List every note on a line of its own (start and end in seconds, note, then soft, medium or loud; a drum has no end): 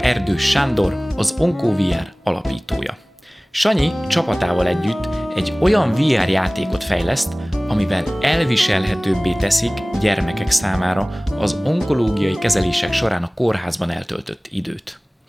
0.00 0.15 C#2 medium
0.00 0.36 G#3 medium
0.00 0.37 D#4 medium
0.00 0.35 F4 medium
0.00 kick loud
0.00 closed hi-hat medium
0.15 0.52 C#2 medium
0.30 0.60 G4 medium
0.30 closed hi-hat medium
0.42 1.32 G#3 medium
0.42 1.32 C4 medium
0.42 1.32 D#4 medium
0.42 1.32 F4 medium
0.42 1.33 G4 medium
0.56 0.81 C#2 medium
0.56 1.14 D#4 medium
0.56 snare medium
0.56 closed hi-hat medium
0.83 1.07 C#2 medium
0.83 kick medium
0.83 closed hi-hat medium
1.10 1.56 C4 medium
1.10 kick medium
1.10 closed hi-hat medium
1.37 kick medium
1.37 closed hi-hat soft
1.50 1.86 C#3 medium
1.50 1.68 C#4 medium
1.64 1.91 D#4 medium
1.64 closed hi-hat soft
1.90 2.01 C2 medium
1.90 1.99 A#3 medium
1.90 2.00 C4 medium
1.90 2.00 E4 medium
1.90 1.98 E4 medium
1.90 kick medium
1.90 snare medium
2.45 2.55 C2 medium
2.45 2.54 A#3 medium
2.45 2.54 C4 medium
2.45 2.51 E4 medium
2.45 2.54 E4 medium
2.45 kick medium
2.45 snare medium
2.71 2.82 C2 medium
2.71 2.81 A#3 medium
2.71 2.81 C4 medium
2.71 2.78 E4 medium
2.71 2.81 E4 medium
2.71 kick medium
2.71 snare medium
3.78 4.02 D#2 loud
3.78 4.23 G3 medium
3.78 4.23 A#3 medium
3.78 4.34 C4 loud
3.78 4.23 C4 medium
3.78 4.23 D#4 medium
3.78 4.24 F4 medium
3.78 kick loud
3.78 crash medium
4.05 4.17 G2 medium
4.05 closed hi-hat medium
4.31 4.44 C2 medium
4.31 4.76 G3 medium
4.31 4.76 A#3 medium
4.31 4.76 C4 medium
4.31 4.77 D#4 medium
4.31 4.90 G4 medium
4.31 4.77 G4 loud
4.31 snare loud
4.31 closed hi-hat medium
4.59 muted fretless electric bass stroke soft
4.59 kick medium
4.59 closed hi-hat medium
4.73 4.84 D#3 medium
4.84 5.29 G3 medium
4.84 5.29 A#3 medium
4.84 5.30 C4 medium
4.84 5.30 D#4 medium
4.84 5.30 F4 medium
4.84 closed hi-hat medium
4.88 5.40 D#4 medium
4.99 5.23 A#1 medium
5.13 kick medium
5.13 closed hi-hat medium
5.38 5.63 D#2 medium
5.38 5.65 G3 medium
5.38 5.66 A#3 medium
5.38 5.66 C4 medium
5.38 5.70 D4 medium
5.38 5.66 D#4 medium
5.38 5.66 G4 medium
5.38 closed hi-hat medium
5.66 5.90 F#2 loud
5.66 5.94 C#4 medium
5.66 kick loud
5.66 closed hi-hat medium
5.90 6.04 C3 medium
5.90 6.35 G3 medium
5.90 6.36 A#3 medium
5.90 6.36 C#4 medium
5.90 6.22 D#4 medium
5.90 6.37 E4 medium
5.90 6.37 F#4 medium
5.90 snare soft
5.90 closed hi-hat medium
6.19 6.31 E2 medium
6.19 7.00 E4 medium
6.19 snare loud
6.19 closed hi-hat medium
6.45 6.90 G3 medium
6.45 6.90 A#3 medium
6.45 6.90 C#4 medium
6.45 6.90 E4 medium
6.45 6.91 G4 medium
6.45 muted fretless electric bass stroke soft
6.45 kick medium
6.45 snare soft
6.45 closed hi-hat medium
6.59 6.71 F#3 medium
6.73 kick loud
6.73 snare soft
6.73 closed hi-hat medium
6.86 7.09 C#2 medium
6.98 7.43 G3 medium
6.98 7.43 A#3 medium
6.98 7.43 C#4 medium
6.98 7.44 E4 medium
6.98 7.44 G4 medium
6.98 kick medium
6.98 closed hi-hat medium
7.26 7.49 E2 medium
7.26 closed hi-hat medium
7.52 7.76 B1 medium
7.52 7.97 F#3 medium
7.52 7.97 A3 medium
7.52 7.97 B3 medium
7.52 8.07 D4 medium
7.52 7.97 D4 medium
7.52 7.97 F#4 medium
7.52 kick loud
7.52 closed hi-hat medium
7.79 7.91 E2 medium
7.79 closed hi-hat medium
8.06 8.18 A1 loud
8.06 8.50 F#3 medium
8.06 8.50 A3 medium
8.06 8.51 B3 medium
8.06 8.51 D4 medium
8.06 8.51 F#4 loud
8.06 8.62 A4 loud
8.06 snare loud
8.06 closed hi-hat medium
8.33 muted fretless electric bass stroke soft
8.33 kick medium
8.33 closed hi-hat medium
8.46 8.58 B2 medium
8.59 9.03 F#3 medium
8.59 9.04 A3 medium
8.59 9.04 B3 medium
8.59 9.04 D4 medium
8.59 9.14 F#4 medium
8.59 9.04 F#4 medium
8.59 closed hi-hat medium
8.72 8.96 F#2 medium
8.86 kick medium
8.86 snare soft
8.86 closed hi-hat medium
9.12 9.36 A1 medium
9.12 9.39 F#3 medium
9.12 9.39 A3 medium
9.12 9.40 B3 medium
9.12 9.40 D4 medium
9.12 9.40 E4 medium
9.12 9.42 F4 medium
9.12 snare soft
9.12 closed hi-hat medium
9.40 9.63 A1 loud
9.40 9.69 E4 medium
9.40 kick loud
9.40 closed hi-hat medium
9.65 9.78 C#2 medium
9.65 10.10 G3 medium
9.65 10.10 A3 medium
9.65 10.11 B3 medium
9.65 10.11 C#4 medium
9.65 10.11 E4 medium
9.65 9.96 F4 medium
9.65 snare soft
9.65 closed hi-hat medium
9.93 10.05 G1 medium
9.93 10.74 G4 medium
9.93 snare loud
9.93 closed hi-hat medium
10.19 10.63 G3 medium
10.19 10.64 A3 medium
10.19 10.64 B3 medium
10.19 10.64 C#4 medium
10.19 10.64 E4 medium
10.19 muted fretless electric bass stroke soft
10.19 kick medium
10.19 closed hi-hat medium
10.33 10.45 A2 medium
10.47 kick loud
10.47 closed hi-hat medium
10.61 10.84 E2 medium
10.72 11.17 G3 medium
10.72 11.17 A3 medium
10.72 11.17 B3 medium
10.72 11.17 C#4 medium
10.72 11.18 G4 loud
10.72 10.98 A5 medium
10.72 kick medium
10.72 closed hi-hat medium
10.99 11.23 G1 medium
10.99 11.25 F5 medium
10.99 closed hi-hat medium
11.26 11.50 D2 medium
11.26 11.71 F3 medium
11.26 11.71 A3 medium
11.26 11.71 C4 medium
11.26 11.71 D4 medium
11.26 11.72 E4 medium
11.26 kick medium
11.26 closed hi-hat medium
11.31 11.86 D4 medium
11.53 11.65 G2 medium
11.53 closed hi-hat soft
11.79 11.92 C2 medium
11.79 12.24 F3 medium
11.79 12.24 A3 medium
11.79 12.25 C4 medium
11.79 12.25 D4 medium
11.79 12.25 E4 medium
11.79 snare loud
11.79 closed hi-hat medium
11.84 12.38 A4 medium
12.07 muted fretless electric bass stroke soft
12.07 kick medium
12.07 closed hi-hat medium
12.21 12.32 D3 medium
12.32 12.77 F3 medium
12.32 12.77 A3 medium
12.32 12.77 C4 medium
12.32 12.78 D4 medium
12.32 12.78 G4 medium
12.32 closed hi-hat medium
12.37 12.89 F4 medium
12.47 12.71 A1 medium
12.61 kick medium
12.61 closed hi-hat medium
12.85 13.07 C2 medium
12.85 13.07 F3 medium
12.85 13.07 A3 medium
12.85 13.07 C4 medium
12.85 13.07 D4 medium
12.85 13.07 G4 medium
12.85 closed hi-hat medium
12.89 13.07 E4 medium